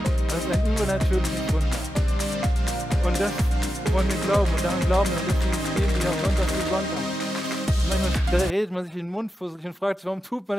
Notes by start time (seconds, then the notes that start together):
Already playing: G4
0.04 C2 C3 D#3 G3 C4 D#4 C5 G5, kick, snare, closed hi-hat, riser, shaker
0.18 closed hi-hat, shaker
0.30 G3 C4 D#4 C5 D#5, snare, open hi-hat, shaker
0.42 closed hi-hat, shaker
0.52 D#5, kick, snare, closed hi-hat, shaker
0.65 G3 C4 D#4 C5 F5, closed hi-hat
0.77 snare, open hi-hat, shaker
0.89 closed hi-hat, shaker
1.00 D#3 G3 C4 D#4 C5 D#5, kick, snare, closed hi-hat, shaker
1.13 closed hi-hat, shaker
1.25 G3 C4 D#4 C5 D#5, snare, open hi-hat, shaker
1.37 closed hi-hat, shaker
1.49 kick, snare, closed hi-hat, shaker
1.61 G3 C4 D#4 C5 F5, closed hi-hat, shaker
1.73 snare, open hi-hat, shaker
1.84 closed hi-hat, shaker
1.95 A#2 D3 F3 G3 C4 D4 A#4 C5 D5 F5, kick, snare, closed hi-hat, shaker
2.08 closed hi-hat, shaker
2.20 G3 C4 D4 C5 D5, snare, open hi-hat, shaker
2.32 closed hi-hat, shaker
2.43 F5, kick, snare, closed hi-hat, shaker
2.56 G3 C4 D4 C5 F5, closed hi-hat, shaker
2.68 snare, open hi-hat, shaker
2.80 closed hi-hat, shaker
2.90 D3 G3 C4 D4 C5 D5 F5, kick, snare, closed hi-hat, shaker
3.04 closed hi-hat, shaker
3.15 G3 C4 D4 C5 D5, snare, open hi-hat, shaker
3.27 closed hi-hat, shaker
3.39 kick, snare, closed hi-hat, shaker
3.51 G3 C4 D4 C5 F5, closed hi-hat, shaker
3.63 snare, open hi-hat, shaker
3.75 closed hi-hat, shaker
3.85 G#2 D#3 G3 G#3 C4 D#4 G#4 C5 D#5 G#5, kick, snare, closed hi-hat, shaker
3.99 snare, closed hi-hat, shaker
4.11 G3 C4 D#4 C5 D#5, snare, open hi-hat, shaker
4.23 snare, closed hi-hat, shaker
4.33 D#3 G3 C4 D#4 C5 D#5, kick, snare, closed hi-hat, shaker
4.46 snare, closed hi-hat
4.58 G3 C4 D#4 C5 D#5, snare, open hi-hat, shaker
4.70 snare, closed hi-hat, shaker
4.81 D#3 G3 C4 D#4 C5 D#5, kick, snare, closed hi-hat, shaker
4.94 snare, closed hi-hat, shaker
5.06 G3 C4 D#4 C5 D#5, snare, open hi-hat, shaker
5.18 snare, closed hi-hat, shaker
5.29 D#3 G3 C4 D#4, kick, snare, closed hi-hat, shaker
5.42 snare, closed hi-hat, shaker
5.54 G3 C4 D#4 C5 D#5, snare, open hi-hat, shaker
5.65 snare, closed hi-hat, shaker
5.76 D#2 D#3 G3 A#3 C4 D#4 G4 A#4, kick, snare, closed hi-hat, shaker
5.83 snare
5.89 snare, closed hi-hat, shaker
5.95 snare
6.00 D#3 G3 C4 D#4 C5 D#5, snare, open hi-hat, shaker
6.07 snare
6.13 snare, closed hi-hat, shaker
6.19 snare
6.23 D#3 G3 C4 D#4 D#5, kick, snare, closed hi-hat, shaker
6.31 snare
6.37 snare, closed hi-hat, shaker
6.43 snare
6.48 D#3 G3 C4 D#4 C5 D#5, snare, open hi-hat, shaker
6.55 snare
6.61 snare, closed hi-hat, shaker
6.67 snare
6.73 G3 C4 D#4 C5 D#5
6.96 G3 C4 D#4 C5 D#5
7.20 G3 C4 D#4 C5 D#5, snare
7.36 snare
7.44 G3 C4 D#4 C5 D#5
7.52 snare
7.68 C2 G3 C4 D#4 G4 C5 D#5, kick, closed hi-hat, crash, downlifter, shaker
7.80 closed hi-hat, shaker
7.92 C2 G3 C4 D#4 C5 D#5, open hi-hat, shaker
8.04 closed hi-hat, shaker
8.15 kick, clap, closed hi-hat, shaker
8.27 C2 G3 C4 D#4 C5 F5, closed hi-hat
8.39 open hi-hat, shaker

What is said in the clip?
Das ist ein übernatürliches Wunder. Und das wollen wir glauben und daran glauben wir und deswegen stehen wir auch Sonntag für Sonntag. Und manchmal redet man sich in den Mund fusselig und fragt sich, warum tut man